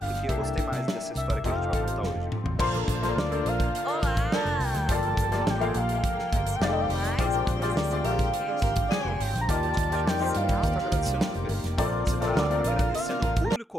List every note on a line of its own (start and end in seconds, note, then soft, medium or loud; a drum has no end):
0.00 0.24 G1 medium
0.00 0.11 B3 medium
0.00 0.12 D4 medium
0.00 0.12 F4 medium
0.00 0.12 G4 medium
0.00 0.12 A4 medium
0.00 0.28 F5 loud
0.00 open hi-hat medium
0.15 snare soft
0.15 closed hi-hat medium
0.28 0.53 C2 medium
0.28 1.21 A#3 medium
0.28 1.21 D4 medium
0.28 1.21 E4 medium
0.28 1.21 G4 medium
0.28 1.22 A4 medium
0.28 1.11 E5 medium
0.28 kick medium
0.28 closed hi-hat medium
0.44 closed hi-hat soft
0.58 kick medium
0.58 closed hi-hat medium
0.72 0.84 C3 medium
0.72 snare soft
0.72 closed hi-hat soft
0.88 snare medium
1.15 1.40 C2 medium
1.15 1.43 E5 medium
1.15 closed hi-hat medium
1.30 kick medium
1.30 closed hi-hat medium
1.44 1.68 F1 loud
1.44 1.67 C4 medium
1.44 1.67 D#4 medium
1.44 1.67 F4 medium
1.44 1.68 G4 medium
1.44 1.68 A4 medium
1.44 2.28 F5 loud
1.44 kick medium
1.44 closed hi-hat medium
1.73 1.97 A1 medium
1.73 2.42 C4 medium
1.73 2.42 D#4 medium
1.73 2.42 F4 medium
1.73 2.42 G4 medium
1.73 2.42 A4 medium
1.73 kick medium
1.73 closed hi-hat medium
1.88 closed hi-hat medium
2.01 2.14 F1 medium
2.01 snare soft
2.15 2.28 F1 medium
2.32 mid tom medium
2.44 2.56 A1 medium
2.44 floor tom medium
2.59 2.84 A#1 loud
2.59 4.87 D3 medium
2.59 2.94 A#3 medium
2.59 4.88 A#3 medium
2.59 2.93 D4 medium
2.59 2.94 F4 medium
2.59 4.88 F4 medium
2.59 2.94 A4 medium
2.59 6.58 A4 medium
2.59 2.94 C5 medium
2.59 kick loud
2.59 crash loud
2.73 2.85 D4 medium
2.73 2.85 F4 medium
2.73 2.85 A#4 medium
2.73 closed hi-hat soft
2.87 3.12 A#1 medium
2.87 kick medium
2.87 closed hi-hat medium
3.02 3.25 A#3 medium
3.02 3.25 D4 medium
3.02 3.14 D4 medium
3.02 3.25 F4 medium
3.02 3.14 F4 medium
3.02 3.14 A4 medium
3.02 3.26 A4 medium
3.02 3.26 C5 medium
3.02 snare soft
3.02 closed hi-hat soft
3.16 3.41 D2 medium
3.16 3.29 D4 medium
3.16 3.28 F4 medium
3.16 3.29 A#4 medium
3.16 3.49 D5 medium
3.16 snare loud
3.31 4.23 A#3 medium
3.31 4.23 D4 medium
3.31 4.23 F4 medium
3.31 4.23 A4 medium
3.31 4.23 C5 medium
3.31 closed hi-hat soft
3.45 3.70 A#1 medium
3.45 3.68 D4 medium
3.45 3.69 F4 loud
3.45 3.69 A#4 loud
3.45 3.75 F5 loud
3.45 closed hi-hat medium
3.60 kick medium
3.60 closed hi-hat medium
3.75 4.35 F5 loud
3.75 closed hi-hat medium
3.88 4.00 D4 medium
3.88 4.00 A#4 medium
3.88 4.00 D5 medium
3.88 closed hi-hat soft
4.03 4.27 A1 medium
4.03 4.15 D4 medium
4.03 4.15 F4 medium
4.03 4.15 A#4 medium
4.03 kick loud
4.03 closed hi-hat medium
4.17 kick medium
4.17 closed hi-hat medium
4.32 4.55 D4 loud
4.32 4.55 A#4 loud
4.32 4.55 D5 loud
4.32 4.65 A5 loud
4.32 snare loud
4.45 4.58 F1 medium
4.45 closed hi-hat soft
4.60 4.72 C2 medium
4.60 open hi-hat medium
4.64 4.94 G5 loud
4.74 4.90 D2 medium
4.74 snare soft
4.74 closed hi-hat medium
4.89 5.13 G1 loud
4.89 6.60 F3 medium
4.89 5.24 A#3 medium
4.89 6.60 A#3 medium
4.89 5.24 F4 medium
4.89 5.24 G4 medium
4.89 5.24 A4 medium
4.89 5.24 D5 medium
4.89 9.45 G5 medium
4.89 5.51 A5 loud
4.89 kick loud
4.89 closed hi-hat loud
5.03 closed hi-hat soft
5.17 5.42 G1 medium
5.17 kick medium
5.17 closed hi-hat medium
5.32 5.55 A#3 medium
5.32 5.55 F4 medium
5.32 5.55 G4 medium
5.32 5.55 A4 medium
5.32 5.55 D5 medium
5.32 snare soft
5.32 closed hi-hat soft
5.47 5.71 A1 medium
5.47 5.79 G5 loud
5.47 snare loud
5.60 6.53 A#3 medium
5.60 6.53 F4 medium
5.60 6.53 G4 medium
5.60 6.53 A4 medium
5.60 6.53 F5 medium
5.60 closed hi-hat soft
5.74 6.00 A#1 medium
5.74 6.57 F5 medium
5.74 closed hi-hat medium
5.89 closed hi-hat medium
6.04 kick medium
6.04 closed hi-hat medium
6.19 snare soft
6.32 6.57 G1 medium
6.32 kick loud
6.32 closed hi-hat medium
6.47 closed hi-hat medium
6.55 6.66 G5 medium
6.60 6.85 F1 medium
6.60 7.19 D#3 medium
6.60 7.19 A3 medium
6.60 7.08 C4 medium
6.60 7.08 D#4 medium
6.60 7.08 G4 medium
6.60 6.68 G#4 medium
6.60 7.08 D5 loud
6.60 7.19 D5 medium
6.60 6.74 F5 medium
6.60 snare medium
6.69 7.11 A4 medium
6.69 6.83 D#5 medium
6.81 6.90 F5 medium
6.89 7.14 F1 medium
6.89 open hi-hat medium
7.04 snare soft
7.04 closed hi-hat medium
7.18 7.43 A#1 loud
7.18 9.47 D3 medium
7.18 9.47 G#3 medium
7.18 7.53 C4 loud
7.18 9.47 C4 medium
7.18 7.53 F4 medium
7.18 7.54 G4 medium
7.18 7.54 G#4 medium
7.18 7.54 D5 loud
7.18 kick loud
7.18 closed hi-hat medium
7.33 7.45 F4 medium
7.33 7.45 G4 medium
7.33 7.45 A#4 medium
7.33 closed hi-hat soft
7.47 7.72 A#1 loud
7.47 kick loud
7.47 closed hi-hat medium
7.61 7.85 C4 medium
7.61 7.74 D4 medium
7.61 7.85 F4 medium
7.61 7.74 F4 medium
7.61 7.85 G4 medium
7.61 7.74 G#4 medium
7.61 7.85 G#4 medium
7.61 7.85 D5 medium
7.61 snare soft
7.61 closed hi-hat medium
7.76 8.00 D2 medium
7.76 7.87 F4 medium
7.76 7.88 G4 medium
7.76 7.88 A#4 medium
7.76 8.06 D5 medium
7.76 snare loud
7.91 8.83 C4 medium
7.91 8.83 F4 medium
7.91 8.83 G4 medium
7.91 8.83 G#4 medium
7.91 8.84 D5 medium
7.91 closed hi-hat soft
8.03 8.29 A#1 medium
8.03 8.27 F4 medium
8.03 8.27 G4 loud
8.03 8.27 A#4 loud
8.03 8.33 F5 medium
8.03 closed hi-hat medium
8.19 kick medium
8.19 closed hi-hat medium
8.33 8.94 F5 loud
8.33 closed hi-hat medium
8.47 8.59 D4 medium
8.47 8.59 G#4 medium
8.47 8.59 D5 medium
8.62 8.87 G#1 medium
8.62 8.74 F4 medium
8.62 8.74 G4 medium
8.62 8.74 A#4 medium
8.62 kick loud
8.62 closed hi-hat medium
8.76 kick loud
8.76 closed hi-hat medium
8.89 9.13 D4 loud
8.89 9.13 G#4 loud
8.89 9.13 D5 loud
8.89 9.23 G#5 loud
8.89 snare loud
9.05 9.17 F1 loud
9.20 9.32 G#1 medium
9.20 9.41 G5 loud
9.20 open hi-hat medium
9.34 9.47 A#1 medium
9.34 snare soft
9.34 closed hi-hat medium
9.41 9.49 A#5 medium
9.48 9.73 D#2 loud
9.48 11.77 D#3 medium
9.48 13.56 A#3 medium
9.48 9.83 D#4 medium
9.48 9.84 F4 medium
9.48 9.83 G4 medium
9.48 11.77 G4 medium
9.48 9.84 A#4 medium
9.48 11.77 D5 medium
9.48 9.84 D5 medium
9.48 10.09 A5 loud
9.48 kick loud
9.48 closed hi-hat loud
9.63 closed hi-hat soft
9.77 10.06 D#2 medium
9.77 kick loud
9.77 closed hi-hat medium
9.92 10.15 D#4 medium
9.92 10.15 F4 medium
9.92 10.15 G4 medium
9.92 10.15 A#4 medium
9.92 10.15 D5 medium
9.92 closed hi-hat medium
10.06 10.31 F2 medium
10.06 10.38 G5 loud
10.06 snare loud
10.20 11.12 D#4 medium
10.20 11.12 F4 medium
10.20 11.13 G4 medium
10.20 11.13 A#4 medium
10.20 11.13 C5 medium
10.35 10.60 G2 medium
10.35 11.51 F5 medium
10.35 closed hi-hat medium
10.49 kick medium
10.49 closed hi-hat medium
10.63 10.76 D#2 medium
10.63 kick medium
10.63 closed hi-hat medium
10.78 snare soft
10.92 11.05 D2 medium
10.92 kick medium
10.92 closed hi-hat medium
11.06 11.19 C2 medium
11.06 closed hi-hat medium
11.21 snare loud
11.34 11.48 F1 medium
11.34 closed hi-hat soft
11.49 11.62 G1 loud
11.49 open hi-hat medium
11.64 11.76 F1 medium
11.64 snare soft
11.64 closed hi-hat medium
11.78 12.03 A#1 loud
11.78 13.56 D3 medium
11.78 12.13 C4 medium
11.78 12.13 F4 medium
11.78 13.56 F4 medium
11.78 12.13 A4 medium
11.78 12.13 A#4 medium
11.78 12.13 D5 loud
11.78 kick loud
11.78 closed hi-hat medium
11.92 12.04 D4 medium
11.92 12.04 F4 medium
11.92 12.04 A#4 medium
12.07 12.32 A#1 medium
12.07 kick loud
12.07 closed hi-hat medium
12.20 12.44 C4 medium
12.20 12.32 D4 medium
12.20 12.32 F4 medium
12.20 12.44 F4 medium
12.20 12.33 A4 medium
12.20 12.45 A4 medium
12.20 12.45 A#4 medium
12.20 12.45 D5 medium
12.20 snare soft
12.20 closed hi-hat soft
12.34 12.60 D2 medium
12.34 12.47 D4 medium
12.34 12.46 F4 medium
12.34 12.47 A#4 medium
12.34 snare loud
12.38 12.68 D5 loud
12.50 13.42 C4 medium
12.50 13.43 F4 medium
12.50 13.43 A4 medium
12.50 13.43 A#4 medium
12.50 13.43 D5 medium
12.50 closed hi-hat soft
12.64 12.89 A#1 medium
12.64 12.88 D4 loud
12.64 12.88 F4 loud
12.64 12.88 A#4 loud
12.64 12.94 F5 loud
12.64 closed hi-hat medium
12.79 kick medium
12.79 closed hi-hat soft
12.95 13.46 F5 medium
12.95 closed hi-hat medium
13.08 13.19 D4 medium
13.08 13.20 A#4 medium
13.08 13.19 D5 medium
13.08 snare soft
13.08 closed hi-hat soft
13.22 13.47 A1 medium
13.22 13.34 D4 medium
13.22 13.34 F4 medium
13.22 13.34 A#4 medium
13.22 kick medium
13.22 closed hi-hat medium
13.36 kick loud
13.36 closed hi-hat medium
13.44 13.54 A#5 medium
13.50 13.56 D4 loud
13.50 13.56 A#4 loud
13.50 13.56 D5 loud
13.50 13.56 A5 loud
13.50 snare loud